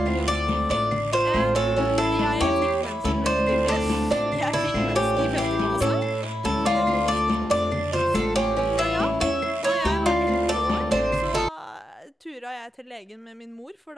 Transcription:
Already playing: D2 F4
0.05 D3 A3 C4 F4, high conga, long guiro, claves
0.27 A4 D5, high conga
0.48 D3 A3 C4 F4, high conga, short guiro
0.69 A1 A3 C4 D4 F4 D5, high conga, short guiro
0.91 muted steel-string acoustic guitar stroke, high conga, low conga, long guiro, claves
1.12 F4 C5, high conga
1.34 A1 D3 A3 C4 F4, high conga, short guiro, claves
1.55 A3 C4 C#4 F4 A4, short guiro
1.76 E3 G3 C#4 E4, high conga, long guiro
1.98 E4 A4, high conga, claves
2.18 E3 G3 C#4 E4, high conga, short guiro
2.39 E2 G3 C#4 E4 G4 C#5, high conga, short guiro
2.61 muted steel-string acoustic guitar stroke, high conga, long guiro, claves
2.83 E4, high conga
3.04 D2 E3 G3 C#4 E4 A4, high conga, short guiro
3.25 G3 C#4 E4 C5 D5, high conga, short guiro
3.46 D3 A3 C4 F4, long guiro, claves
3.68 D4 A4, high conga
3.89 D3 A3 C4 F4, high conga, short guiro
4.10 A1 A3 C4 D4 F4, high conga, short guiro
4.32 muted steel-string acoustic guitar stroke, high conga, low conga, long guiro, claves
4.53 D4 E4, high conga, low conga
4.74 A1 D3 A3 C4 F4, high conga, short guiro, claves
4.95 A3 C4 C#4 F4 G4, short guiro
5.17 E3 G3 C#4 E4, high conga, long guiro
5.38 E4 G4, high conga, claves
5.59 E3 G3 C#4 E4, high conga, short guiro
5.80 A2 G3 C#4 E4 A4 C#5, high conga, short guiro
6.01 muted steel-string acoustic guitar stroke, high conga, long guiro, claves
6.23 E4, high conga
6.43 D2 E3 G3 C#4 E4 A4, high conga, short guiro
6.65 G3 E4 F4 D5, high conga, short guiro
6.86 D3 A3 C4 F4, high conga, long guiro, claves
7.08 A4 D5, high conga
7.29 D3 A3 C4 F4, high conga, short guiro
7.50 F2 A3 C4 D4 F4 D5, high conga, short guiro
7.71 muted steel-string acoustic guitar stroke, high conga, low conga, long guiro, claves
7.93 F4 C5, high conga, low conga
8.14 A1 D3 A3 C4 F4 A4, high conga, short guiro, claves
8.35 A3 C4 C#4 F4 G4, high conga, short guiro
8.56 E3 G3 C#4 E4, high conga, long guiro
8.78 E4 E5, high conga, claves
8.99 E3 G3 C#4 E4, high conga, short guiro
9.20 E2 G3 C#4 E4 C#5 E5, high conga, short guiro
9.42 muted steel-string acoustic guitar stroke, high conga, long guiro, claves
9.63 E4 C#5, high conga
9.84 D2 E3 G3 C#4 E4 G4, high conga, short guiro
10.06 G3 C#4 E4 F4 D5, high conga, short guiro
10.27 D3 A3 C4 F4, high conga, long guiro, claves
10.48 A4 D5, high conga
10.69 D3 A3 C4 F4, high conga, short guiro
10.91 A1 A3 C4 D4 F4 C5, high conga, short guiro
11.12 muted steel-string acoustic guitar stroke, high conga, low conga, long guiro, claves
11.33 F4 A4, high conga, low conga

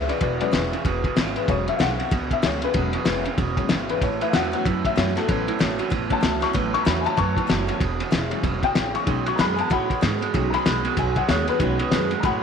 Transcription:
Already playing: B2
0.08 E2 C#3 C#4 E4 B4 D5, ride
0.21 E1 E2 B2 B4 D5, kick, ride
0.40 E2 B2 F#3 G#3 C#4 B4 D5, ride
0.51 E1 E2 C#3 E3 G#3 C#4 E4 B4, snare, ride
0.72 E2 C#3 C#4 E4, ride
0.85 E1 E2 B2, kick, ride
1.04 E2 B2, kick, ride
1.16 G#1 E2 C#3 E3 G#3 C#4 E4, snare, ride
1.36 E2 C#3 B4, ride
1.48 E1 E2 B2 F#3 G#3 C#4 C#5, kick, ride
1.68 E2 B2 E5, ride
1.77 B1 E2 E3 G#3 C#4 E4 F5, snare, ride
1.81 C#3 F#5
1.99 E2 C#3 C#4 E4, ride
2.11 C#2 E2 B2, kick, ride
2.31 E2 B2 E5, kick, ride
2.42 C#2 E2 C#3 E3 G#3 C#4 E4 C#5, snare, ride
2.62 E2 C#3 C#4 E4 B4, ride
2.74 E1 E2 B2 F#3 G#3 C#4, kick, ride
2.93 E2 B2, ride
3.05 E1 E2 C#3 E3 G#3 C#4 E4, snare, ride
3.24 E2 C#3 C#4 E4, ride
3.38 E1 E2 B2, kick, ride
3.57 E2 B2 F#3 G#3 C#4, kick, ride
3.69 G#1 E2 C#3 E3 G#3 C#4 E4, snare, ride
3.89 E2 C#3 B4, ride
4.01 A1 A2 E3 C#5, kick, ride
4.21 A2 E3 E5, ride
4.30 E2 E3 F5, snare, ride
4.34 A2 F#3 A3 C#4 F#4 F#5
4.52 A2 F#3 B3 C#4 F#4, ride
4.65 E2 F#2 A2 E3, kick, ride
4.85 A2 E3 E5, kick, ride
4.96 F#2 A2 E3 F#3 A3 C#4 F#4 C#5, snare, ride
5.15 A2 F#3 C#4 F#4 A4, snare, ride
5.27 A1 A2 E3 F#3 B3 C#4, kick, ride
5.48 A2 E3, ride
5.59 A1 A2 E3 F#3 A3 C#4 F#4, snare, ride
5.78 A2 F#3 C#4 F#4, ride
5.90 A1 E2 A2 E3, kick, ride
6.10 A2 E3 F#3 B3 C#4 A5, kick, ride
6.21 C#2 A2 E3 F#3 A3 C#4 F#4, snare, ride
6.40 A2 F#3 C#4 F#4 C#6, snare, ride
6.53 A1 A2 E3 F#3 B3 C#4, kick, ride
6.74 A2 E3 C#6, ride
6.83 E2 A2 E3 F#3 A3 C#4 F#4 A#5, snare, ride
6.87 B5
7.01 F#4 G#5
7.06 A2 F#3 C#4 A5, ride
7.17 E2 F#2 A2 E3 A5 C#6, kick, ride
7.37 A2 E3, kick, ride
7.47 F#1 A2 E3 F#3 A3 C#4 F#4, snare, ride
7.67 A2 F#3 C#4 F#4, ride
7.80 E1 E2 B2, kick, ride
8.00 E2 B2, ride
8.11 E1 E2 C#3 E3 G#3 C#4 E4, snare, ride
8.29 E2 C#3 F#3 G#3 C#4 E4, ride
8.43 E1 E2 G#2 B2, kick, ride
8.63 E2 B2 G5, kick, ride
8.75 A1 E2 A2 C#3, snare, ride
8.94 E2 C#3 C#6, ride
9.06 B1 B2 D#3 F#3 G#3 C#4, kick, ride
9.26 B2 F#3 C#6, ride
9.36 F#2 B2 D#3 G#3 B3 A#5, snare, ride
9.40 F#4 B5
9.56 B2 G#3 B3 F#4 G#5, ride
9.60 A5
9.70 F#2 A2 B2 F#3 F#5 B5, kick, ride
9.89 B2 F#3, kick, ride
10.01 G#2 B2 D#3 G#3 B3 F#4, snare, ride
10.21 B2 G#3 B3 F#4, ride
10.34 B1 B2 D#3 F#3 G#3 C#4, kick, ride
10.50 B2 F#3 A#5, ride
10.54 B5
10.65 B1 B2 D#3 G#3 B3 F#4, snare, ride
10.85 B2 G#3 B3 F#4, ride
10.97 B1 F#2 B2 F#3 G#5, kick, ride
11.16 B2 F#3 F#5, kick, ride
11.29 D#2 B2 D#3 G#3 B3 F#4 C#5, snare, ride
11.48 B2 G#3 F#4 B4, ride
11.52 B3
11.60 B1 B2 D#3 F#3 G#3 C#4, kick, ride
11.79 B2 F#3, ride
11.91 F#2 B2 D#3 G#3 B3 F#4, snare, ride
12.11 B2 G#3 B3 F#4, ride
12.20 A2 B2 A#5, kick, ride
12.25 F#2 F#3 F#5 B5

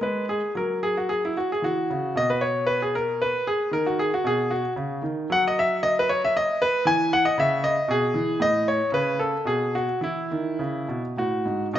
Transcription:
0.01 G#3 B4
0.29 G#4
0.55 F#3 A#4
0.83 G#4
0.97 F#4
1.09 G#4
1.25 E4
1.37 F#4
1.52 G#4
1.62 E3 F#4
1.90 C#3
2.15 B2 D#5
2.30 B4
2.41 C#5
2.67 B4
2.82 G#4
2.95 A#4
3.22 B4
3.47 G#4
3.71 D#3 A#4
3.86 F#4
3.99 G#4
4.14 F#4
4.24 B2 G#4
4.51 F#4
4.76 C#3
5.02 D#3
5.30 F#3 F#5
5.48 D#5
5.59 E5
5.83 D#5
5.99 B4
6.09 C#5
6.25 E5
6.37 D#5
6.62 B4
6.85 E3 G#5
7.13 F#5
7.25 D#5
7.38 C#3 E5
7.64 D#5
7.88 B2 G#4
8.14 E3
8.40 A2 D#5
8.68 C#5
8.92 C#3 B4
9.19 A4
9.45 B2 G#4
9.75 F#4
10.01 E3 E4
10.31 D#3
10.59 C#3
10.88 B2
11.17 A2 F#4
11.45 G#2
11.73 B2 D#4

